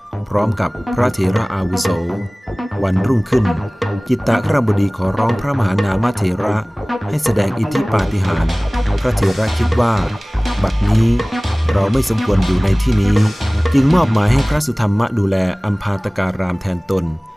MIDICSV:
0, 0, Header, 1, 4, 480
1, 0, Start_track
1, 0, Key_signature, 5, "minor"
1, 0, Tempo, 491803
1, 126, Time_signature, 4, 2, 24, 8
1, 14224, End_track
2, 0, Start_track
2, 0, Title_t, "Acid bass"
2, 0, Program_c, 0, 38
2, 123, Note_on_c, 0, 44, 95
2, 226, Note_off_c, 0, 44, 0
2, 363, Note_on_c, 0, 44, 95
2, 487, Note_on_c, 0, 42, 74
2, 502, Note_off_c, 0, 44, 0
2, 527, Note_off_c, 0, 42, 0
2, 728, Note_on_c, 0, 32, 74
2, 793, Note_off_c, 0, 32, 0
2, 845, Note_on_c, 0, 59, 99
2, 913, Note_off_c, 0, 59, 0
2, 967, Note_on_c, 0, 44, 102
2, 1065, Note_off_c, 0, 44, 0
2, 1207, Note_on_c, 0, 44, 93
2, 1325, Note_on_c, 0, 42, 73
2, 1340, Note_off_c, 0, 44, 0
2, 1366, Note_off_c, 0, 42, 0
2, 1564, Note_on_c, 0, 32, 73
2, 1633, Note_off_c, 0, 32, 0
2, 1686, Note_on_c, 0, 59, 95
2, 1752, Note_off_c, 0, 59, 0
2, 1804, Note_on_c, 0, 44, 103
2, 1906, Note_off_c, 0, 44, 0
2, 2044, Note_on_c, 0, 44, 99
2, 2167, Note_on_c, 0, 42, 70
2, 2182, Note_off_c, 0, 44, 0
2, 2206, Note_off_c, 0, 42, 0
2, 2408, Note_on_c, 0, 32, 72
2, 2473, Note_off_c, 0, 32, 0
2, 2525, Note_on_c, 0, 59, 98
2, 2593, Note_off_c, 0, 59, 0
2, 2648, Note_on_c, 0, 44, 102
2, 2745, Note_off_c, 0, 44, 0
2, 2887, Note_on_c, 0, 44, 102
2, 3005, Note_on_c, 0, 42, 83
2, 3020, Note_off_c, 0, 44, 0
2, 3046, Note_off_c, 0, 42, 0
2, 3245, Note_on_c, 0, 32, 75
2, 3313, Note_off_c, 0, 32, 0
2, 3368, Note_on_c, 0, 59, 98
2, 3433, Note_off_c, 0, 59, 0
2, 3483, Note_on_c, 0, 44, 95
2, 3586, Note_off_c, 0, 44, 0
2, 3725, Note_on_c, 0, 44, 99
2, 3847, Note_on_c, 0, 42, 70
2, 3862, Note_off_c, 0, 44, 0
2, 3887, Note_off_c, 0, 42, 0
2, 4088, Note_on_c, 0, 32, 75
2, 4153, Note_off_c, 0, 32, 0
2, 4205, Note_on_c, 0, 59, 99
2, 4273, Note_off_c, 0, 59, 0
2, 4328, Note_on_c, 0, 44, 101
2, 4425, Note_off_c, 0, 44, 0
2, 4566, Note_on_c, 0, 44, 99
2, 4683, Note_on_c, 0, 42, 70
2, 4698, Note_off_c, 0, 44, 0
2, 4725, Note_off_c, 0, 42, 0
2, 4924, Note_on_c, 0, 32, 81
2, 4992, Note_off_c, 0, 32, 0
2, 5046, Note_on_c, 0, 59, 96
2, 5112, Note_off_c, 0, 59, 0
2, 5163, Note_on_c, 0, 44, 99
2, 5266, Note_off_c, 0, 44, 0
2, 5404, Note_on_c, 0, 44, 93
2, 5526, Note_on_c, 0, 42, 77
2, 5541, Note_off_c, 0, 44, 0
2, 5566, Note_off_c, 0, 42, 0
2, 5767, Note_on_c, 0, 32, 69
2, 5832, Note_off_c, 0, 32, 0
2, 5882, Note_on_c, 0, 59, 97
2, 5952, Note_off_c, 0, 59, 0
2, 6006, Note_on_c, 0, 44, 97
2, 6104, Note_off_c, 0, 44, 0
2, 6245, Note_on_c, 0, 44, 100
2, 6364, Note_on_c, 0, 42, 79
2, 6379, Note_off_c, 0, 44, 0
2, 6405, Note_off_c, 0, 42, 0
2, 6603, Note_on_c, 0, 32, 73
2, 6672, Note_off_c, 0, 32, 0
2, 6725, Note_on_c, 0, 59, 97
2, 6791, Note_off_c, 0, 59, 0
2, 6844, Note_on_c, 0, 44, 103
2, 6946, Note_off_c, 0, 44, 0
2, 7083, Note_on_c, 0, 32, 75
2, 7152, Note_off_c, 0, 32, 0
2, 7207, Note_on_c, 0, 44, 101
2, 7273, Note_off_c, 0, 44, 0
2, 7324, Note_on_c, 0, 47, 92
2, 7392, Note_off_c, 0, 47, 0
2, 7447, Note_on_c, 0, 51, 75
2, 7545, Note_off_c, 0, 51, 0
2, 7563, Note_on_c, 0, 56, 96
2, 7666, Note_off_c, 0, 56, 0
2, 7686, Note_on_c, 0, 45, 72
2, 7784, Note_off_c, 0, 45, 0
2, 7802, Note_on_c, 0, 44, 97
2, 7905, Note_off_c, 0, 44, 0
2, 8043, Note_on_c, 0, 44, 95
2, 8145, Note_off_c, 0, 44, 0
2, 8165, Note_on_c, 0, 44, 103
2, 8231, Note_off_c, 0, 44, 0
2, 8404, Note_on_c, 0, 32, 76
2, 8471, Note_off_c, 0, 32, 0
2, 8522, Note_on_c, 0, 59, 95
2, 8591, Note_off_c, 0, 59, 0
2, 8644, Note_on_c, 0, 44, 101
2, 8743, Note_off_c, 0, 44, 0
2, 8885, Note_on_c, 0, 44, 98
2, 8984, Note_off_c, 0, 44, 0
2, 9002, Note_on_c, 0, 44, 98
2, 9071, Note_off_c, 0, 44, 0
2, 9242, Note_on_c, 0, 32, 78
2, 9311, Note_off_c, 0, 32, 0
2, 9364, Note_on_c, 0, 59, 98
2, 9431, Note_off_c, 0, 59, 0
2, 9483, Note_on_c, 0, 44, 97
2, 9585, Note_off_c, 0, 44, 0
2, 9723, Note_on_c, 0, 44, 100
2, 9825, Note_off_c, 0, 44, 0
2, 9846, Note_on_c, 0, 44, 101
2, 9912, Note_off_c, 0, 44, 0
2, 10087, Note_on_c, 0, 32, 74
2, 10152, Note_off_c, 0, 32, 0
2, 10203, Note_on_c, 0, 59, 102
2, 10272, Note_off_c, 0, 59, 0
2, 10325, Note_on_c, 0, 44, 103
2, 10424, Note_off_c, 0, 44, 0
2, 10566, Note_on_c, 0, 44, 96
2, 10664, Note_off_c, 0, 44, 0
2, 10684, Note_on_c, 0, 44, 104
2, 10752, Note_off_c, 0, 44, 0
2, 10923, Note_on_c, 0, 32, 76
2, 10992, Note_off_c, 0, 32, 0
2, 11048, Note_on_c, 0, 59, 102
2, 11113, Note_off_c, 0, 59, 0
2, 11165, Note_on_c, 0, 44, 92
2, 11267, Note_off_c, 0, 44, 0
2, 11404, Note_on_c, 0, 44, 102
2, 11506, Note_off_c, 0, 44, 0
2, 11527, Note_on_c, 0, 44, 95
2, 11592, Note_off_c, 0, 44, 0
2, 11767, Note_on_c, 0, 32, 73
2, 11832, Note_off_c, 0, 32, 0
2, 11885, Note_on_c, 0, 59, 94
2, 11953, Note_off_c, 0, 59, 0
2, 12007, Note_on_c, 0, 44, 101
2, 12105, Note_off_c, 0, 44, 0
2, 12247, Note_on_c, 0, 44, 95
2, 12345, Note_off_c, 0, 44, 0
2, 12364, Note_on_c, 0, 44, 101
2, 12432, Note_off_c, 0, 44, 0
2, 12605, Note_on_c, 0, 32, 84
2, 12673, Note_off_c, 0, 32, 0
2, 12728, Note_on_c, 0, 59, 95
2, 12793, Note_off_c, 0, 59, 0
2, 12846, Note_on_c, 0, 44, 102
2, 12947, Note_off_c, 0, 44, 0
2, 13085, Note_on_c, 0, 44, 93
2, 13186, Note_off_c, 0, 44, 0
2, 13208, Note_on_c, 0, 44, 102
2, 13273, Note_off_c, 0, 44, 0
2, 13448, Note_on_c, 0, 32, 71
2, 13513, Note_off_c, 0, 32, 0
2, 13565, Note_on_c, 0, 59, 99
2, 13633, Note_off_c, 0, 59, 0
2, 13687, Note_on_c, 0, 44, 100
2, 13785, Note_off_c, 0, 44, 0
2, 13927, Note_on_c, 0, 44, 100
2, 14025, Note_off_c, 0, 44, 0
2, 14045, Note_on_c, 0, 44, 104
2, 14113, Note_off_c, 0, 44, 0
2, 14224, End_track
3, 0, Start_track
3, 0, Title_t, "Sub bass"
3, 0, Program_c, 1, 38
3, 7805, Note_on_c, 1, 32, 99
3, 7894, Note_off_c, 1, 32, 0
3, 8168, Note_on_c, 1, 32, 87
3, 8473, Note_off_c, 1, 32, 0
3, 8525, Note_on_c, 1, 32, 78
3, 8834, Note_off_c, 1, 32, 0
3, 8888, Note_on_c, 1, 32, 81
3, 8973, Note_off_c, 1, 32, 0
3, 9245, Note_on_c, 1, 39, 83
3, 9554, Note_off_c, 1, 39, 0
3, 9725, Note_on_c, 1, 32, 99
3, 9814, Note_off_c, 1, 32, 0
3, 10087, Note_on_c, 1, 32, 85
3, 10393, Note_off_c, 1, 32, 0
3, 10446, Note_on_c, 1, 32, 76
3, 10754, Note_off_c, 1, 32, 0
3, 10808, Note_on_c, 1, 32, 78
3, 10893, Note_off_c, 1, 32, 0
3, 11166, Note_on_c, 1, 39, 80
3, 11474, Note_off_c, 1, 39, 0
3, 11646, Note_on_c, 1, 32, 98
3, 11735, Note_off_c, 1, 32, 0
3, 12009, Note_on_c, 1, 32, 82
3, 12314, Note_off_c, 1, 32, 0
3, 12366, Note_on_c, 1, 32, 78
3, 12674, Note_off_c, 1, 32, 0
3, 12729, Note_on_c, 1, 32, 81
3, 12813, Note_off_c, 1, 32, 0
3, 13086, Note_on_c, 1, 39, 78
3, 13394, Note_off_c, 1, 39, 0
3, 13566, Note_on_c, 1, 32, 95
3, 13655, Note_off_c, 1, 32, 0
3, 13928, Note_on_c, 1, 32, 87
3, 14224, Note_off_c, 1, 32, 0
3, 14224, End_track
4, 0, Start_track
4, 0, Title_t, "Drums"
4, 126, Note_on_c, 9, 36, 109
4, 223, Note_off_c, 9, 36, 0
4, 605, Note_on_c, 9, 36, 110
4, 703, Note_off_c, 9, 36, 0
4, 1085, Note_on_c, 9, 36, 112
4, 1182, Note_off_c, 9, 36, 0
4, 1325, Note_on_c, 9, 37, 61
4, 1423, Note_off_c, 9, 37, 0
4, 1565, Note_on_c, 9, 36, 102
4, 1662, Note_off_c, 9, 36, 0
4, 1805, Note_on_c, 9, 37, 80
4, 1902, Note_off_c, 9, 37, 0
4, 2044, Note_on_c, 9, 36, 117
4, 2142, Note_off_c, 9, 36, 0
4, 2525, Note_on_c, 9, 36, 112
4, 2622, Note_off_c, 9, 36, 0
4, 3005, Note_on_c, 9, 36, 111
4, 3103, Note_off_c, 9, 36, 0
4, 3245, Note_on_c, 9, 37, 61
4, 3343, Note_off_c, 9, 37, 0
4, 3485, Note_on_c, 9, 36, 109
4, 3583, Note_off_c, 9, 36, 0
4, 3726, Note_on_c, 9, 37, 73
4, 3823, Note_off_c, 9, 37, 0
4, 3965, Note_on_c, 9, 36, 118
4, 4063, Note_off_c, 9, 36, 0
4, 4446, Note_on_c, 9, 36, 117
4, 4543, Note_off_c, 9, 36, 0
4, 4925, Note_on_c, 9, 36, 112
4, 5023, Note_off_c, 9, 36, 0
4, 5165, Note_on_c, 9, 37, 56
4, 5263, Note_off_c, 9, 37, 0
4, 5405, Note_on_c, 9, 36, 116
4, 5503, Note_off_c, 9, 36, 0
4, 5646, Note_on_c, 9, 37, 76
4, 5743, Note_off_c, 9, 37, 0
4, 5885, Note_on_c, 9, 36, 110
4, 5983, Note_off_c, 9, 36, 0
4, 6365, Note_on_c, 9, 36, 115
4, 6463, Note_off_c, 9, 36, 0
4, 6487, Note_on_c, 9, 36, 77
4, 6585, Note_off_c, 9, 36, 0
4, 6845, Note_on_c, 9, 36, 112
4, 6942, Note_off_c, 9, 36, 0
4, 7085, Note_on_c, 9, 37, 52
4, 7182, Note_off_c, 9, 37, 0
4, 7325, Note_on_c, 9, 36, 116
4, 7422, Note_off_c, 9, 36, 0
4, 7564, Note_on_c, 9, 37, 72
4, 7662, Note_off_c, 9, 37, 0
4, 7797, Note_on_c, 9, 51, 73
4, 7805, Note_on_c, 9, 36, 115
4, 7895, Note_off_c, 9, 51, 0
4, 7902, Note_off_c, 9, 36, 0
4, 8047, Note_on_c, 9, 51, 60
4, 8144, Note_off_c, 9, 51, 0
4, 8284, Note_on_c, 9, 38, 122
4, 8285, Note_on_c, 9, 36, 109
4, 8287, Note_on_c, 9, 51, 91
4, 8381, Note_off_c, 9, 38, 0
4, 8382, Note_off_c, 9, 36, 0
4, 8385, Note_off_c, 9, 51, 0
4, 8529, Note_on_c, 9, 51, 70
4, 8627, Note_off_c, 9, 51, 0
4, 8650, Note_on_c, 9, 51, 37
4, 8748, Note_off_c, 9, 51, 0
4, 8764, Note_on_c, 9, 51, 76
4, 8765, Note_on_c, 9, 36, 106
4, 8861, Note_off_c, 9, 51, 0
4, 8862, Note_off_c, 9, 36, 0
4, 9002, Note_on_c, 9, 46, 69
4, 9005, Note_on_c, 9, 37, 57
4, 9100, Note_off_c, 9, 46, 0
4, 9102, Note_off_c, 9, 37, 0
4, 9244, Note_on_c, 9, 38, 121
4, 9245, Note_on_c, 9, 36, 116
4, 9248, Note_on_c, 9, 51, 93
4, 9342, Note_off_c, 9, 38, 0
4, 9343, Note_off_c, 9, 36, 0
4, 9346, Note_off_c, 9, 51, 0
4, 9366, Note_on_c, 9, 38, 36
4, 9464, Note_off_c, 9, 38, 0
4, 9485, Note_on_c, 9, 37, 75
4, 9489, Note_on_c, 9, 51, 68
4, 9583, Note_off_c, 9, 37, 0
4, 9586, Note_off_c, 9, 51, 0
4, 9725, Note_on_c, 9, 36, 110
4, 9731, Note_on_c, 9, 51, 84
4, 9823, Note_off_c, 9, 36, 0
4, 9828, Note_off_c, 9, 51, 0
4, 9850, Note_on_c, 9, 51, 37
4, 9948, Note_off_c, 9, 51, 0
4, 9965, Note_on_c, 9, 51, 59
4, 10063, Note_off_c, 9, 51, 0
4, 10201, Note_on_c, 9, 51, 92
4, 10204, Note_on_c, 9, 38, 119
4, 10205, Note_on_c, 9, 36, 111
4, 10298, Note_off_c, 9, 51, 0
4, 10302, Note_off_c, 9, 38, 0
4, 10303, Note_off_c, 9, 36, 0
4, 10330, Note_on_c, 9, 51, 43
4, 10428, Note_off_c, 9, 51, 0
4, 10441, Note_on_c, 9, 51, 65
4, 10538, Note_off_c, 9, 51, 0
4, 10566, Note_on_c, 9, 38, 33
4, 10664, Note_off_c, 9, 38, 0
4, 10684, Note_on_c, 9, 51, 78
4, 10686, Note_on_c, 9, 36, 103
4, 10781, Note_off_c, 9, 51, 0
4, 10783, Note_off_c, 9, 36, 0
4, 10924, Note_on_c, 9, 51, 64
4, 10926, Note_on_c, 9, 37, 56
4, 11022, Note_off_c, 9, 51, 0
4, 11023, Note_off_c, 9, 37, 0
4, 11052, Note_on_c, 9, 38, 41
4, 11149, Note_off_c, 9, 38, 0
4, 11161, Note_on_c, 9, 51, 89
4, 11166, Note_on_c, 9, 36, 107
4, 11167, Note_on_c, 9, 38, 107
4, 11258, Note_off_c, 9, 51, 0
4, 11264, Note_off_c, 9, 36, 0
4, 11265, Note_off_c, 9, 38, 0
4, 11290, Note_on_c, 9, 38, 41
4, 11388, Note_off_c, 9, 38, 0
4, 11406, Note_on_c, 9, 37, 79
4, 11407, Note_on_c, 9, 51, 63
4, 11503, Note_off_c, 9, 37, 0
4, 11504, Note_off_c, 9, 51, 0
4, 11646, Note_on_c, 9, 36, 109
4, 11648, Note_on_c, 9, 51, 84
4, 11744, Note_off_c, 9, 36, 0
4, 11745, Note_off_c, 9, 51, 0
4, 11888, Note_on_c, 9, 51, 68
4, 11986, Note_off_c, 9, 51, 0
4, 12121, Note_on_c, 9, 51, 91
4, 12124, Note_on_c, 9, 38, 113
4, 12126, Note_on_c, 9, 36, 108
4, 12219, Note_off_c, 9, 51, 0
4, 12222, Note_off_c, 9, 38, 0
4, 12224, Note_off_c, 9, 36, 0
4, 12368, Note_on_c, 9, 51, 72
4, 12465, Note_off_c, 9, 51, 0
4, 12486, Note_on_c, 9, 51, 39
4, 12584, Note_off_c, 9, 51, 0
4, 12606, Note_on_c, 9, 36, 114
4, 12610, Note_on_c, 9, 51, 76
4, 12704, Note_off_c, 9, 36, 0
4, 12707, Note_off_c, 9, 51, 0
4, 12845, Note_on_c, 9, 46, 76
4, 12846, Note_on_c, 9, 37, 60
4, 12943, Note_off_c, 9, 46, 0
4, 12944, Note_off_c, 9, 37, 0
4, 13081, Note_on_c, 9, 38, 112
4, 13086, Note_on_c, 9, 36, 105
4, 13086, Note_on_c, 9, 51, 85
4, 13179, Note_off_c, 9, 38, 0
4, 13184, Note_off_c, 9, 36, 0
4, 13184, Note_off_c, 9, 51, 0
4, 13206, Note_on_c, 9, 38, 37
4, 13304, Note_off_c, 9, 38, 0
4, 13324, Note_on_c, 9, 51, 68
4, 13326, Note_on_c, 9, 37, 84
4, 13422, Note_off_c, 9, 51, 0
4, 13424, Note_off_c, 9, 37, 0
4, 13566, Note_on_c, 9, 36, 105
4, 13569, Note_on_c, 9, 51, 77
4, 13664, Note_off_c, 9, 36, 0
4, 13667, Note_off_c, 9, 51, 0
4, 13693, Note_on_c, 9, 51, 46
4, 13791, Note_off_c, 9, 51, 0
4, 13806, Note_on_c, 9, 51, 58
4, 13904, Note_off_c, 9, 51, 0
4, 14038, Note_on_c, 9, 51, 86
4, 14039, Note_on_c, 9, 38, 126
4, 14046, Note_on_c, 9, 36, 115
4, 14136, Note_off_c, 9, 51, 0
4, 14137, Note_off_c, 9, 38, 0
4, 14144, Note_off_c, 9, 36, 0
4, 14174, Note_on_c, 9, 51, 39
4, 14224, Note_off_c, 9, 51, 0
4, 14224, End_track
0, 0, End_of_file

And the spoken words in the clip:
พร้อมกับพระเถระอาวุโสวันรุ่งขึ้นจิตตะกรบดีขอร้องพระมหานามาเถระให้แสดงอิทธิปาฏิหาริย์พระเถระคิดว่าบัดนี้เราไม่สมควรอยู่ในที่นี้จึงมอบหมายให้พระสุธรรมะดูแลอัมพาตการามแทนตน